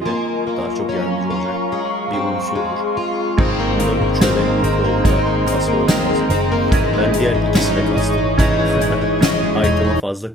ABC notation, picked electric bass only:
X:1
M:4/4
L:1/16
Q:1/4=72
K:Abmix
V:1 name="Picked electric bass" clef=bass
z16 | A,,,3 A,,,3 A,,,2 A,,,6 G,,,2 | A,,,3 A,,,3 A,,,2 A,,,6 _F,,,2 |]